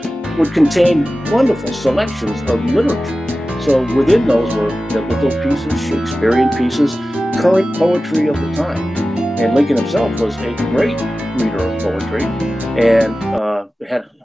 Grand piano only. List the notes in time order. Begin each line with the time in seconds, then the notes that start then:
0.24 A1
0.84 G1
1.86 D2
2.26 D2
2.47 E2
3.48 B1
4.08 A1
5.10 E2
5.50 D2
5.70 E2
6.72 A#2
7.32 A2
8.34 E2
8.75 F2
8.95 G2
9.96 D2
10.58 A1
11.58 E2
12.19 C2
13.21 G2